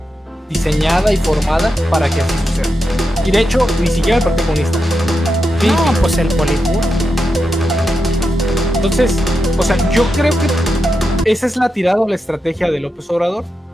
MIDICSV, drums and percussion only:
0, 0, Header, 1, 2, 480
1, 0, Start_track
1, 0, Key_signature, 1, "minor"
1, 0, Tempo, 348837
1, 754, Time_signature, 4, 2, 24, 8
1, 15465, End_track
2, 0, Start_track
2, 0, Title_t, "Drums"
2, 752, Note_on_c, 9, 51, 82
2, 753, Note_on_c, 9, 42, 92
2, 890, Note_off_c, 9, 42, 0
2, 890, Note_off_c, 9, 51, 0
2, 992, Note_on_c, 9, 42, 67
2, 992, Note_on_c, 9, 51, 65
2, 1112, Note_off_c, 9, 42, 0
2, 1112, Note_on_c, 9, 42, 35
2, 1113, Note_on_c, 9, 38, 45
2, 1130, Note_off_c, 9, 51, 0
2, 1232, Note_off_c, 9, 38, 0
2, 1232, Note_off_c, 9, 42, 0
2, 1232, Note_on_c, 9, 38, 111
2, 1232, Note_on_c, 9, 42, 93
2, 1232, Note_on_c, 9, 51, 83
2, 1352, Note_off_c, 9, 42, 0
2, 1352, Note_on_c, 9, 42, 36
2, 1370, Note_off_c, 9, 38, 0
2, 1370, Note_off_c, 9, 51, 0
2, 1472, Note_off_c, 9, 42, 0
2, 1472, Note_on_c, 9, 42, 68
2, 1473, Note_on_c, 9, 51, 64
2, 1592, Note_off_c, 9, 42, 0
2, 1592, Note_on_c, 9, 42, 37
2, 1610, Note_off_c, 9, 51, 0
2, 1712, Note_off_c, 9, 42, 0
2, 1712, Note_on_c, 9, 42, 93
2, 1713, Note_on_c, 9, 51, 84
2, 1832, Note_on_c, 9, 38, 48
2, 1850, Note_off_c, 9, 42, 0
2, 1850, Note_off_c, 9, 51, 0
2, 1952, Note_on_c, 9, 42, 65
2, 1953, Note_on_c, 9, 51, 64
2, 1970, Note_off_c, 9, 38, 0
2, 2090, Note_off_c, 9, 42, 0
2, 2090, Note_off_c, 9, 51, 0
2, 2192, Note_on_c, 9, 42, 93
2, 2193, Note_on_c, 9, 38, 117
2, 2193, Note_on_c, 9, 51, 85
2, 2330, Note_off_c, 9, 38, 0
2, 2330, Note_off_c, 9, 42, 0
2, 2330, Note_off_c, 9, 51, 0
2, 2432, Note_on_c, 9, 51, 64
2, 2433, Note_on_c, 9, 42, 68
2, 2570, Note_off_c, 9, 42, 0
2, 2570, Note_off_c, 9, 51, 0
2, 2672, Note_on_c, 9, 42, 91
2, 2672, Note_on_c, 9, 51, 80
2, 2792, Note_on_c, 9, 38, 42
2, 2810, Note_off_c, 9, 42, 0
2, 2810, Note_off_c, 9, 51, 0
2, 2912, Note_off_c, 9, 38, 0
2, 2912, Note_on_c, 9, 38, 41
2, 2912, Note_on_c, 9, 51, 65
2, 2913, Note_on_c, 9, 42, 65
2, 3033, Note_off_c, 9, 38, 0
2, 3033, Note_off_c, 9, 42, 0
2, 3033, Note_on_c, 9, 38, 48
2, 3033, Note_on_c, 9, 42, 36
2, 3050, Note_off_c, 9, 51, 0
2, 3152, Note_off_c, 9, 38, 0
2, 3152, Note_off_c, 9, 42, 0
2, 3152, Note_on_c, 9, 38, 108
2, 3152, Note_on_c, 9, 42, 89
2, 3152, Note_on_c, 9, 51, 85
2, 3273, Note_off_c, 9, 42, 0
2, 3273, Note_on_c, 9, 42, 35
2, 3290, Note_off_c, 9, 38, 0
2, 3290, Note_off_c, 9, 51, 0
2, 3392, Note_off_c, 9, 42, 0
2, 3392, Note_on_c, 9, 42, 65
2, 3393, Note_on_c, 9, 38, 45
2, 3393, Note_on_c, 9, 51, 62
2, 3513, Note_off_c, 9, 42, 0
2, 3513, Note_on_c, 9, 42, 36
2, 3530, Note_off_c, 9, 38, 0
2, 3530, Note_off_c, 9, 51, 0
2, 3632, Note_off_c, 9, 42, 0
2, 3632, Note_on_c, 9, 42, 88
2, 3632, Note_on_c, 9, 51, 86
2, 3770, Note_off_c, 9, 42, 0
2, 3770, Note_off_c, 9, 51, 0
2, 3872, Note_on_c, 9, 42, 59
2, 3872, Note_on_c, 9, 51, 66
2, 3992, Note_on_c, 9, 38, 45
2, 4009, Note_off_c, 9, 42, 0
2, 4010, Note_off_c, 9, 51, 0
2, 4112, Note_off_c, 9, 38, 0
2, 4112, Note_on_c, 9, 38, 112
2, 4112, Note_on_c, 9, 42, 86
2, 4112, Note_on_c, 9, 51, 84
2, 4250, Note_off_c, 9, 38, 0
2, 4250, Note_off_c, 9, 42, 0
2, 4250, Note_off_c, 9, 51, 0
2, 4352, Note_on_c, 9, 42, 63
2, 4353, Note_on_c, 9, 51, 66
2, 4473, Note_off_c, 9, 51, 0
2, 4473, Note_on_c, 9, 51, 44
2, 4490, Note_off_c, 9, 42, 0
2, 4593, Note_off_c, 9, 51, 0
2, 4593, Note_on_c, 9, 42, 84
2, 4593, Note_on_c, 9, 51, 80
2, 4730, Note_off_c, 9, 42, 0
2, 4730, Note_off_c, 9, 51, 0
2, 4833, Note_on_c, 9, 42, 62
2, 4833, Note_on_c, 9, 51, 66
2, 4953, Note_off_c, 9, 42, 0
2, 4953, Note_on_c, 9, 38, 48
2, 4953, Note_on_c, 9, 42, 35
2, 4970, Note_off_c, 9, 51, 0
2, 5073, Note_off_c, 9, 38, 0
2, 5073, Note_off_c, 9, 42, 0
2, 5073, Note_on_c, 9, 38, 105
2, 5073, Note_on_c, 9, 42, 84
2, 5073, Note_on_c, 9, 51, 84
2, 5193, Note_off_c, 9, 42, 0
2, 5193, Note_on_c, 9, 42, 33
2, 5210, Note_off_c, 9, 38, 0
2, 5210, Note_off_c, 9, 51, 0
2, 5313, Note_off_c, 9, 42, 0
2, 5313, Note_on_c, 9, 42, 62
2, 5313, Note_on_c, 9, 51, 66
2, 5433, Note_off_c, 9, 42, 0
2, 5433, Note_on_c, 9, 42, 34
2, 5451, Note_off_c, 9, 51, 0
2, 5552, Note_off_c, 9, 42, 0
2, 5552, Note_on_c, 9, 42, 84
2, 5553, Note_on_c, 9, 51, 84
2, 5673, Note_on_c, 9, 38, 50
2, 5690, Note_off_c, 9, 42, 0
2, 5691, Note_off_c, 9, 51, 0
2, 5792, Note_on_c, 9, 42, 60
2, 5793, Note_on_c, 9, 51, 64
2, 5811, Note_off_c, 9, 38, 0
2, 5930, Note_off_c, 9, 42, 0
2, 5931, Note_off_c, 9, 51, 0
2, 6032, Note_on_c, 9, 38, 115
2, 6032, Note_on_c, 9, 51, 87
2, 6033, Note_on_c, 9, 42, 84
2, 6170, Note_off_c, 9, 38, 0
2, 6170, Note_off_c, 9, 42, 0
2, 6170, Note_off_c, 9, 51, 0
2, 6272, Note_on_c, 9, 51, 67
2, 6273, Note_on_c, 9, 42, 61
2, 6410, Note_off_c, 9, 51, 0
2, 6411, Note_off_c, 9, 42, 0
2, 6512, Note_on_c, 9, 42, 84
2, 6513, Note_on_c, 9, 51, 82
2, 6633, Note_on_c, 9, 38, 41
2, 6650, Note_off_c, 9, 42, 0
2, 6651, Note_off_c, 9, 51, 0
2, 6753, Note_off_c, 9, 38, 0
2, 6753, Note_on_c, 9, 38, 39
2, 6753, Note_on_c, 9, 42, 62
2, 6753, Note_on_c, 9, 51, 65
2, 6872, Note_off_c, 9, 42, 0
2, 6872, Note_on_c, 9, 42, 33
2, 6873, Note_off_c, 9, 38, 0
2, 6873, Note_on_c, 9, 38, 47
2, 6891, Note_off_c, 9, 51, 0
2, 6992, Note_off_c, 9, 38, 0
2, 6992, Note_off_c, 9, 42, 0
2, 6992, Note_on_c, 9, 38, 113
2, 6992, Note_on_c, 9, 42, 84
2, 6992, Note_on_c, 9, 51, 81
2, 7112, Note_off_c, 9, 42, 0
2, 7112, Note_on_c, 9, 42, 32
2, 7130, Note_off_c, 9, 38, 0
2, 7130, Note_off_c, 9, 51, 0
2, 7232, Note_off_c, 9, 42, 0
2, 7232, Note_on_c, 9, 42, 63
2, 7233, Note_on_c, 9, 38, 43
2, 7233, Note_on_c, 9, 51, 66
2, 7352, Note_off_c, 9, 42, 0
2, 7352, Note_on_c, 9, 42, 33
2, 7370, Note_off_c, 9, 38, 0
2, 7370, Note_off_c, 9, 51, 0
2, 7472, Note_off_c, 9, 42, 0
2, 7472, Note_on_c, 9, 42, 82
2, 7472, Note_on_c, 9, 51, 81
2, 7610, Note_off_c, 9, 42, 0
2, 7610, Note_off_c, 9, 51, 0
2, 7712, Note_on_c, 9, 38, 99
2, 7712, Note_on_c, 9, 42, 58
2, 7712, Note_on_c, 9, 51, 79
2, 7832, Note_off_c, 9, 38, 0
2, 7832, Note_off_c, 9, 51, 0
2, 7832, Note_on_c, 9, 38, 101
2, 7832, Note_on_c, 9, 51, 78
2, 7850, Note_off_c, 9, 42, 0
2, 7952, Note_off_c, 9, 38, 0
2, 7952, Note_off_c, 9, 51, 0
2, 7952, Note_on_c, 9, 38, 100
2, 7952, Note_on_c, 9, 42, 83
2, 7952, Note_on_c, 9, 51, 77
2, 8072, Note_off_c, 9, 38, 0
2, 8072, Note_off_c, 9, 51, 0
2, 8072, Note_on_c, 9, 38, 98
2, 8072, Note_on_c, 9, 51, 73
2, 8090, Note_off_c, 9, 42, 0
2, 8192, Note_off_c, 9, 51, 0
2, 8192, Note_on_c, 9, 42, 64
2, 8192, Note_on_c, 9, 51, 59
2, 8210, Note_off_c, 9, 38, 0
2, 8312, Note_off_c, 9, 51, 0
2, 8312, Note_on_c, 9, 51, 77
2, 8330, Note_off_c, 9, 42, 0
2, 8432, Note_off_c, 9, 51, 0
2, 8432, Note_on_c, 9, 42, 84
2, 8432, Note_on_c, 9, 51, 82
2, 8569, Note_off_c, 9, 51, 0
2, 8570, Note_off_c, 9, 42, 0
2, 8672, Note_on_c, 9, 42, 65
2, 8672, Note_on_c, 9, 51, 67
2, 8792, Note_on_c, 9, 38, 49
2, 8793, Note_off_c, 9, 42, 0
2, 8793, Note_on_c, 9, 42, 34
2, 8809, Note_off_c, 9, 51, 0
2, 8912, Note_off_c, 9, 38, 0
2, 8912, Note_off_c, 9, 42, 0
2, 8912, Note_on_c, 9, 38, 110
2, 8912, Note_on_c, 9, 42, 86
2, 8912, Note_on_c, 9, 51, 83
2, 9032, Note_off_c, 9, 42, 0
2, 9032, Note_on_c, 9, 42, 34
2, 9049, Note_off_c, 9, 38, 0
2, 9049, Note_off_c, 9, 51, 0
2, 9152, Note_off_c, 9, 42, 0
2, 9152, Note_on_c, 9, 42, 62
2, 9152, Note_on_c, 9, 51, 64
2, 9273, Note_off_c, 9, 42, 0
2, 9273, Note_on_c, 9, 42, 34
2, 9290, Note_off_c, 9, 51, 0
2, 9392, Note_off_c, 9, 42, 0
2, 9392, Note_on_c, 9, 42, 84
2, 9392, Note_on_c, 9, 51, 82
2, 9512, Note_on_c, 9, 38, 48
2, 9529, Note_off_c, 9, 51, 0
2, 9530, Note_off_c, 9, 42, 0
2, 9632, Note_on_c, 9, 51, 64
2, 9633, Note_on_c, 9, 42, 62
2, 9650, Note_off_c, 9, 38, 0
2, 9770, Note_off_c, 9, 42, 0
2, 9770, Note_off_c, 9, 51, 0
2, 9873, Note_on_c, 9, 38, 113
2, 9873, Note_on_c, 9, 42, 83
2, 9873, Note_on_c, 9, 51, 86
2, 10010, Note_off_c, 9, 38, 0
2, 10010, Note_off_c, 9, 42, 0
2, 10010, Note_off_c, 9, 51, 0
2, 10113, Note_on_c, 9, 42, 61
2, 10113, Note_on_c, 9, 51, 68
2, 10250, Note_off_c, 9, 51, 0
2, 10251, Note_off_c, 9, 42, 0
2, 10352, Note_on_c, 9, 51, 85
2, 10353, Note_on_c, 9, 42, 89
2, 10472, Note_on_c, 9, 38, 44
2, 10490, Note_off_c, 9, 51, 0
2, 10491, Note_off_c, 9, 42, 0
2, 10593, Note_off_c, 9, 38, 0
2, 10593, Note_on_c, 9, 38, 41
2, 10593, Note_on_c, 9, 42, 68
2, 10593, Note_on_c, 9, 51, 65
2, 10713, Note_off_c, 9, 38, 0
2, 10713, Note_on_c, 9, 38, 50
2, 10714, Note_off_c, 9, 42, 0
2, 10714, Note_on_c, 9, 42, 34
2, 10730, Note_off_c, 9, 51, 0
2, 10832, Note_off_c, 9, 38, 0
2, 10832, Note_on_c, 9, 38, 114
2, 10832, Note_on_c, 9, 51, 82
2, 10834, Note_off_c, 9, 42, 0
2, 10834, Note_on_c, 9, 42, 90
2, 10954, Note_off_c, 9, 42, 0
2, 10954, Note_on_c, 9, 42, 35
2, 10970, Note_off_c, 9, 38, 0
2, 10970, Note_off_c, 9, 51, 0
2, 11073, Note_on_c, 9, 38, 46
2, 11073, Note_on_c, 9, 51, 66
2, 11074, Note_off_c, 9, 42, 0
2, 11074, Note_on_c, 9, 42, 63
2, 11194, Note_off_c, 9, 42, 0
2, 11194, Note_on_c, 9, 42, 36
2, 11210, Note_off_c, 9, 38, 0
2, 11210, Note_off_c, 9, 51, 0
2, 11313, Note_off_c, 9, 42, 0
2, 11313, Note_on_c, 9, 42, 86
2, 11313, Note_on_c, 9, 51, 85
2, 11450, Note_off_c, 9, 51, 0
2, 11451, Note_off_c, 9, 42, 0
2, 11552, Note_on_c, 9, 51, 66
2, 11553, Note_on_c, 9, 42, 61
2, 11673, Note_on_c, 9, 38, 45
2, 11690, Note_off_c, 9, 51, 0
2, 11691, Note_off_c, 9, 42, 0
2, 11792, Note_off_c, 9, 38, 0
2, 11792, Note_on_c, 9, 38, 112
2, 11792, Note_on_c, 9, 51, 90
2, 11794, Note_on_c, 9, 42, 90
2, 11930, Note_off_c, 9, 38, 0
2, 11930, Note_off_c, 9, 51, 0
2, 11931, Note_off_c, 9, 42, 0
2, 12032, Note_on_c, 9, 51, 68
2, 12033, Note_on_c, 9, 42, 63
2, 12152, Note_off_c, 9, 51, 0
2, 12152, Note_on_c, 9, 51, 45
2, 12170, Note_off_c, 9, 42, 0
2, 12272, Note_off_c, 9, 51, 0
2, 12272, Note_on_c, 9, 51, 84
2, 12273, Note_on_c, 9, 42, 91
2, 12410, Note_off_c, 9, 42, 0
2, 12410, Note_off_c, 9, 51, 0
2, 12513, Note_on_c, 9, 42, 67
2, 12513, Note_on_c, 9, 51, 66
2, 12632, Note_on_c, 9, 38, 47
2, 12633, Note_off_c, 9, 42, 0
2, 12633, Note_on_c, 9, 42, 35
2, 12650, Note_off_c, 9, 51, 0
2, 12752, Note_off_c, 9, 38, 0
2, 12752, Note_on_c, 9, 38, 115
2, 12752, Note_on_c, 9, 51, 84
2, 12753, Note_off_c, 9, 42, 0
2, 12753, Note_on_c, 9, 42, 96
2, 12873, Note_off_c, 9, 42, 0
2, 12873, Note_on_c, 9, 42, 36
2, 12889, Note_off_c, 9, 38, 0
2, 12889, Note_off_c, 9, 51, 0
2, 12991, Note_on_c, 9, 51, 62
2, 12992, Note_off_c, 9, 42, 0
2, 12992, Note_on_c, 9, 42, 66
2, 13113, Note_off_c, 9, 42, 0
2, 13113, Note_on_c, 9, 42, 36
2, 13129, Note_off_c, 9, 51, 0
2, 13231, Note_on_c, 9, 51, 88
2, 13232, Note_off_c, 9, 42, 0
2, 13232, Note_on_c, 9, 42, 91
2, 13351, Note_on_c, 9, 38, 49
2, 13369, Note_off_c, 9, 51, 0
2, 13370, Note_off_c, 9, 42, 0
2, 13471, Note_on_c, 9, 51, 68
2, 13472, Note_on_c, 9, 42, 64
2, 13489, Note_off_c, 9, 38, 0
2, 13609, Note_off_c, 9, 51, 0
2, 13610, Note_off_c, 9, 42, 0
2, 13711, Note_on_c, 9, 38, 115
2, 13711, Note_on_c, 9, 51, 86
2, 13712, Note_on_c, 9, 42, 92
2, 13849, Note_off_c, 9, 38, 0
2, 13849, Note_off_c, 9, 51, 0
2, 13850, Note_off_c, 9, 42, 0
2, 13951, Note_on_c, 9, 51, 66
2, 13953, Note_on_c, 9, 42, 66
2, 14089, Note_off_c, 9, 51, 0
2, 14090, Note_off_c, 9, 42, 0
2, 14192, Note_on_c, 9, 42, 97
2, 14192, Note_on_c, 9, 51, 84
2, 14312, Note_off_c, 9, 42, 0
2, 14312, Note_on_c, 9, 38, 41
2, 14312, Note_on_c, 9, 42, 38
2, 14330, Note_off_c, 9, 51, 0
2, 14431, Note_off_c, 9, 38, 0
2, 14431, Note_on_c, 9, 38, 42
2, 14431, Note_on_c, 9, 51, 69
2, 14432, Note_off_c, 9, 42, 0
2, 14432, Note_on_c, 9, 42, 69
2, 14552, Note_off_c, 9, 38, 0
2, 14552, Note_on_c, 9, 38, 46
2, 14553, Note_off_c, 9, 42, 0
2, 14553, Note_on_c, 9, 42, 38
2, 14569, Note_off_c, 9, 51, 0
2, 14672, Note_off_c, 9, 38, 0
2, 14672, Note_off_c, 9, 42, 0
2, 14672, Note_on_c, 9, 38, 115
2, 14672, Note_on_c, 9, 42, 93
2, 14672, Note_on_c, 9, 51, 86
2, 14793, Note_off_c, 9, 42, 0
2, 14793, Note_on_c, 9, 42, 36
2, 14809, Note_off_c, 9, 38, 0
2, 14809, Note_off_c, 9, 51, 0
2, 14911, Note_on_c, 9, 38, 45
2, 14911, Note_on_c, 9, 51, 63
2, 14913, Note_off_c, 9, 42, 0
2, 14913, Note_on_c, 9, 42, 69
2, 15033, Note_off_c, 9, 42, 0
2, 15033, Note_on_c, 9, 42, 37
2, 15049, Note_off_c, 9, 38, 0
2, 15049, Note_off_c, 9, 51, 0
2, 15152, Note_on_c, 9, 38, 105
2, 15152, Note_on_c, 9, 51, 81
2, 15153, Note_off_c, 9, 42, 0
2, 15153, Note_on_c, 9, 42, 92
2, 15289, Note_off_c, 9, 38, 0
2, 15289, Note_off_c, 9, 51, 0
2, 15291, Note_off_c, 9, 42, 0
2, 15392, Note_on_c, 9, 51, 59
2, 15394, Note_on_c, 9, 42, 64
2, 15465, Note_off_c, 9, 42, 0
2, 15465, Note_off_c, 9, 51, 0
2, 15465, End_track
0, 0, End_of_file